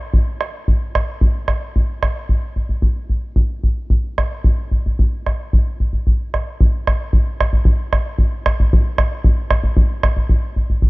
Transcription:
0.14 bombo low medium
0.41 bombo rim medium
0.68 bombo low medium
0.95 bombo rim medium
0.95 bombo low medium
1.21 bombo low medium
1.48 bombo rim soft
1.48 bombo low soft
1.76 bombo low medium
2.03 bombo rim soft
2.03 bombo low soft
2.29 bombo low medium
2.56 bombo low soft
2.69 bombo low soft
2.82 bombo low medium
3.10 bombo low soft
3.36 bombo low medium
3.64 bombo low medium
3.90 bombo low medium
4.18 bombo rim soft
4.18 bombo low soft
4.44 bombo low medium
4.71 bombo low medium
4.86 bombo low soft
4.99 bombo low medium
5.26 bombo rim soft
5.26 bombo low soft
5.53 bombo low medium
5.80 bombo low soft
5.93 bombo low soft
6.07 bombo low medium
6.34 bombo rim soft
6.34 bombo low soft
6.61 bombo low medium
6.87 bombo rim medium
6.87 bombo low medium
7.13 bombo low medium
7.41 bombo rim medium
7.41 bombo low soft
7.53 bombo low medium
7.65 bombo low medium
7.93 bombo rim soft
7.93 bombo low medium
8.18 bombo low medium
8.46 bombo rim medium
8.46 bombo low medium
8.60 bombo low medium
8.73 bombo low medium
8.98 bombo rim medium
8.98 bombo low medium
9.24 bombo low medium
9.51 bombo rim medium
9.51 bombo low medium
9.64 bombo low medium
9.77 bombo low medium
10.03 bombo rim medium
10.03 bombo low medium
10.17 bombo low medium
10.29 bombo low medium
10.56 bombo low soft
10.70 bombo low soft
10.82 bombo low medium

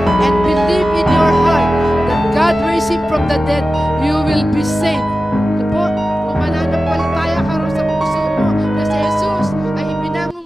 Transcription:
0.07 1.05 B1 loud
0.07 0.26 B5 loud
0.19 0.39 G#4 loud
0.31 0.51 B5 medium
0.44 0.64 D#5 loud
0.57 0.77 G#5 loud
0.69 0.89 G#4 medium
0.82 1.02 B5 medium
0.95 1.07 D#5 medium
1.06 2.06 E1 loud
1.06 2.07 E2 loud
1.06 1.28 B5 loud
1.20 1.41 G#4 medium
1.33 1.53 B5 loud
1.46 1.67 E5 loud
1.59 1.79 G#5 loud
1.71 1.92 G#4 medium
1.84 2.05 B5 medium
1.97 2.10 E5 medium
2.10 3.15 C#2 loud
2.10 2.31 A5 loud
2.23 2.44 A4 medium
2.36 2.57 A5 medium
2.49 2.70 E5 loud
2.62 2.84 A5 loud
2.75 2.98 A4 medium
2.89 3.12 A5 medium
3.03 3.18 E5 medium
3.16 4.24 D#1 medium
3.16 4.25 D#2 medium
3.16 3.40 G5 medium
3.32 3.55 A#4 medium
3.46 3.68 G5 medium
3.60 3.82 D#5 medium
3.74 3.96 A#5 loud
3.88 4.10 A#4 medium
4.01 4.23 G5 medium
4.15 4.29 D#5 medium
4.28 5.29 G#1 medium
4.28 5.30 G#2 medium
4.42 4.63 D#4 medium
4.55 4.76 B4 medium
4.68 4.89 D#5 medium
4.81 5.02 G#5 medium
4.94 5.15 B5 loud
5.07 5.28 D#5 medium
5.20 5.33 B4 medium
5.32 6.32 G#1 medium
5.32 6.32 G#2 medium
5.46 5.66 D#4 medium
5.59 5.79 A#4 medium
5.72 5.92 D#5 medium
5.84 6.05 F#5 medium
5.97 6.17 A#5 loud
6.10 6.30 D#5 medium
6.23 6.35 A#4 medium
6.35 7.33 E1 medium
6.35 7.34 E2 medium
6.48 6.68 E4 medium
6.60 6.81 C#5 medium
6.73 6.94 E5 medium
6.86 7.06 G#5 medium
6.99 7.19 C#6 loud
7.12 7.32 E5 medium
7.24 7.37 C#5 medium
7.36 8.34 G1 medium
7.36 8.35 G2 medium
7.50 7.70 D#4 medium
7.63 7.83 C#5 medium
7.75 7.95 D#5 medium
7.89 8.08 A#5 medium
8.01 8.20 C#6 loud
8.14 8.33 D#5 medium
8.26 8.38 C#5 medium
8.37 9.35 G#1 medium
8.37 9.36 G#2 medium
8.51 8.71 D#4 medium
8.64 8.84 B4 medium
8.76 8.96 D#5 medium
8.90 9.09 G#5 medium
9.03 9.22 B5 loud
9.15 9.34 D#5 medium
9.27 9.39 B4 medium
9.38 10.31 G1 medium
9.38 10.31 G2 medium
9.52 9.71 D#4 medium
9.64 9.83 A#4 medium
9.76 9.95 D#5 medium
9.88 10.08 A#5 medium
10.01 10.20 D#5 medium
10.13 10.31 A#4 medium
10.26 10.31 D#4 medium

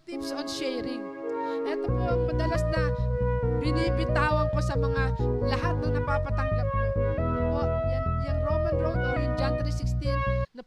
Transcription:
0.12 1.85 C#4 medium
0.12 1.85 E4 medium
0.12 1.85 G#4 medium
0.12 1.85 C#5 medium
1.22 1.68 A#4 medium
1.66 1.90 G#4 medium
1.88 2.04 B1 loud
1.88 2.47 B3 medium
1.88 2.47 D#4 medium
1.88 2.47 F#4 medium
1.88 2.47 B4 medium
1.88 2.12 C#5 loud
2.10 2.26 B1 medium
2.10 2.32 B4 medium
2.32 2.48 B1 loud
2.32 2.56 B4 medium
2.54 2.70 A#1 medium
2.54 2.78 D#5 medium
2.76 2.92 B1 loud
2.76 3.09 B4 medium
2.98 3.14 B1 medium
3.10 3.44 B4 medium
3.20 3.36 B1 loud
3.42 3.58 B1 loud
3.42 3.57 B3 medium
3.42 3.57 D#4 medium
3.42 3.57 F#4 medium
3.42 3.64 A#4 medium
3.42 3.57 B4 medium
3.64 3.80 B1 loud
3.64 4.24 B3 medium
3.64 4.24 D#4 medium
3.64 4.24 F#4 medium
3.64 4.24 B4 medium
3.64 4.10 C#5 loud
3.87 4.02 B1 loud
4.09 4.24 B1 medium
4.09 4.76 D#5 loud
4.31 4.46 A#1 medium
4.53 4.68 B1 loud
4.75 4.90 B1 loud
4.75 5.21 A#4 loud
4.97 5.12 B1 loud
5.19 5.34 B1 loud
5.19 5.34 B3 medium
5.19 5.34 D#4 medium
5.19 5.34 F#4 medium
5.19 5.41 G#4 medium
5.19 5.34 B4 medium
5.41 5.56 G#1 loud
5.41 6.00 B3 medium
5.41 6.00 D#4 medium
5.41 6.00 G#4 medium
5.41 6.00 B4 medium
5.41 5.62 C#5 loud
5.63 5.78 G#1 loud
5.63 5.73 B4 medium
5.85 6.01 G#1 loud
5.85 6.06 B4 medium
6.07 6.23 F#1 medium
6.07 6.17 D#5 loud
6.29 6.45 G#1 medium
6.29 6.60 D#5 loud
6.51 6.67 G#1 loud
6.62 6.93 C#5 loud
6.73 6.89 G#1 loud
6.95 7.11 G#1 loud
6.95 7.10 B3 medium
6.95 7.10 D#4 medium
6.95 7.10 G#4 medium
6.95 7.10 B4 medium
6.95 7.19 C#5 loud
7.17 7.33 E1 loud
7.17 7.76 B3 medium
7.17 7.76 E4 medium
7.17 7.76 G#4 medium
7.17 7.76 B4 medium
7.17 7.61 E5 loud
7.40 7.55 E1 loud
7.62 7.77 E1 loud
7.62 8.29 E5 loud
7.84 7.99 F#1 medium
8.06 8.21 E1 loud
8.28 8.43 E1 medium
8.28 8.73 D#5 loud
8.50 8.65 E1 loud
8.72 8.87 E1 loud
8.72 8.87 B3 medium
8.72 8.87 E4 medium
8.72 8.87 G#4 medium
8.72 8.87 B4 medium
8.72 8.93 C#5 loud
8.94 9.09 B1 loud
8.94 9.53 B3 medium
8.94 9.53 D#4 medium
8.94 9.53 F#4 medium
8.94 9.53 B4 medium
8.94 9.17 F#5 loud
9.16 9.32 B1 medium
9.16 9.38 D#5 loud
9.38 9.54 B1 loud
9.38 9.59 D#5 medium
9.60 9.76 A#1 loud
9.82 9.98 B1 loud
10.04 10.20 B1 loud
10.04 10.45 C#5 medium
10.26 10.42 B1 loud

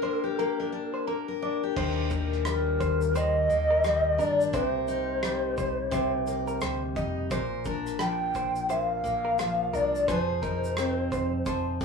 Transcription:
0.00 0.39 A#3 medium
0.00 0.59 D4 medium
0.00 0.23 G4 soft
0.00 1.07 A#4 medium
0.00 1.28 A#4 medium
0.00 0.23 C5 medium
0.24 1.63 G4 medium
0.39 1.07 A#3 medium
0.39 0.58 A#4 medium
0.60 0.72 D4 soft
0.72 1.42 D4 soft
0.94 1.07 C5 medium
1.07 2.46 A#3 medium
1.07 1.27 A#4 medium
1.28 1.78 A#4 medium
1.42 3.19 D4 medium
1.42 1.62 D5 medium
1.63 4.18 G4 soft
1.77 2.77 D#2 medium
1.77 3.15 D#3 medium
1.77 4.54 A#4 medium
1.77 2.11 C5 medium
1.77 kick loud
1.77 crash medium
2.10 2.63 A#4 medium
2.10 kick medium
2.10 shaker soft
2.32 cross-stick soft
2.45 3.84 G3 medium
2.45 3.18 A#4 medium
2.45 cross-stick loud
2.45 shaker medium
2.80 3.46 D#2 medium
2.80 3.00 C5 medium
2.80 kick medium
2.80 shaker soft
3.01 shaker soft
3.15 4.53 D#3 medium
3.15 3.35 C5 medium
3.15 4.23 D#5 loud
3.15 shaker medium
3.50 5.94 A#3 soft
3.50 shaker soft
3.70 3.84 A#4 medium
3.84 5.23 G3 medium
3.84 cross-stick loud
3.84 shaker medium
4.18 4.53 G1 medium
4.18 4.62 D4 medium
4.18 4.39 A#4 medium
4.18 4.56 D5 medium
4.18 shaker soft
4.41 shaker medium
4.53 5.53 C2 medium
4.53 5.90 C3 medium
4.53 7.31 A#4 medium
4.53 4.67 B4 medium
4.53 4.88 C5 medium
4.53 kick loud
4.53 shaker medium
4.67 6.62 C5 medium
4.88 6.95 D#4 medium
4.88 5.40 A#4 medium
4.88 shaker soft
5.23 6.60 G3 medium
5.23 cross-stick loud
5.23 shaker medium
5.58 5.90 C2 medium
5.58 5.77 C5 medium
5.58 kick medium
5.58 shaker soft
5.91 6.58 C2 medium
5.91 7.39 C3 medium
5.91 6.12 C5 medium
5.91 kick medium
5.91 shaker medium
6.27 9.03 A#3 soft
6.27 shaker soft
6.47 6.61 A#4 medium
6.47 shaker soft
6.61 6.93 D2 medium
6.61 7.39 G3 medium
6.61 6.82 C5 medium
6.61 cross-stick loud
6.61 shaker medium
6.96 7.28 F1 medium
6.96 7.39 D#4 medium
6.96 7.16 D#5 medium
6.96 kick medium
6.96 shaker soft
7.31 8.31 A#1 medium
7.31 8.68 A#2 medium
7.31 10.08 A#4 medium
7.31 7.64 C5 medium
7.31 kick loud
7.31 shaker medium
7.65 9.72 D4 medium
7.65 8.18 A#4 medium
7.65 kick medium
7.65 shaker soft
7.86 cross-stick soft
7.86 shaker soft
7.99 9.39 F3 medium
7.99 8.72 G5 loud
7.99 cross-stick loud
7.99 shaker medium
8.35 9.00 A#1 medium
8.35 8.55 C5 medium
8.35 kick medium
8.35 shaker soft
8.55 shaker soft
8.69 10.16 A#2 medium
8.69 8.89 C5 medium
8.69 8.81 E5 loud
8.69 shaker medium
8.81 9.77 F5 loud
9.04 9.69 A#1 medium
9.04 10.16 A#3 medium
9.04 shaker soft
9.25 9.38 A#4 medium
9.39 10.08 F3 medium
9.39 cross-stick loud
9.39 shaker medium
9.73 10.05 C2 medium
9.73 10.16 D4 medium
9.73 9.93 A#4 medium
9.73 10.12 D5 medium
9.73 shaker soft
9.95 shaker medium
10.08 11.08 F1 medium
10.08 11.45 F3 medium
10.08 11.84 G#4 soft
10.08 10.41 C5 medium
10.08 11.48 C5 medium
10.08 kick loud
10.08 shaker medium
10.42 11.84 D#4 medium
10.42 10.94 A#4 medium
10.42 kick medium
10.42 shaker soft
10.64 shaker soft
10.77 11.80 C4 medium
10.77 cross-stick loud
10.77 shaker medium
11.12 11.43 F1 loud
11.12 11.32 C5 medium
11.12 kick medium
11.12 shaker soft
11.46 11.84 F1 medium
11.46 11.84 F3 medium
11.46 11.66 C5 medium
11.46 kick medium
11.46 shaker medium
11.81 11.84 C4 medium
11.81 kick medium
11.81 shaker soft

